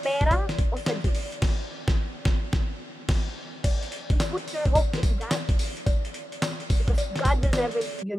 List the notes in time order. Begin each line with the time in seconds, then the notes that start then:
0.03 open hi-hat
0.21 kick, closed hi-hat
0.31 kick, closed hi-hat, cowbell
0.49 snare, closed hi-hat
0.59 kick, closed hi-hat
0.77 closed hi-hat
0.86 snare, clap, closed hi-hat, cowbell
1.04 kick, closed hi-hat
1.15 open hi-hat
1.32 closed hi-hat
1.42 kick, snare, crash
1.88 kick, snare
2.25 kick, snare
2.53 kick, snare
3.09 kick, snare, crash
3.64 kick, closed hi-hat, crash, tambourine, cowbell
3.82 closed hi-hat
3.92 closed hi-hat
4.10 kick, closed hi-hat
4.20 snare, clap, closed hi-hat, tambourine, cowbell
4.38 closed hi-hat
4.48 open hi-hat, tambourine
4.65 kick, closed hi-hat
4.75 kick, closed hi-hat, tambourine, cowbell
4.93 snare, closed hi-hat
5.03 kick, closed hi-hat, tambourine
5.21 closed hi-hat
5.31 snare, clap, closed hi-hat, tambourine, cowbell
5.49 kick, closed hi-hat
5.59 open hi-hat, tambourine
5.77 closed hi-hat
5.86 kick, closed hi-hat, tambourine, cowbell
6.05 closed hi-hat
6.14 closed hi-hat
6.32 closed hi-hat
6.42 snare, clap, closed hi-hat, tambourine, cowbell
6.60 closed hi-hat
6.70 kick, open hi-hat, tambourine
6.88 kick, closed hi-hat
6.98 closed hi-hat, tambourine, cowbell
7.16 snare, closed hi-hat
7.25 kick, closed hi-hat, tambourine
7.43 kick, closed hi-hat
7.53 snare, clap, closed hi-hat, tambourine, cowbell
7.71 closed hi-hat
7.81 open hi-hat, tambourine
7.99 closed hi-hat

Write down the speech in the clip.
pera o sa Diyos? You put your hope in God. Because God will never leave you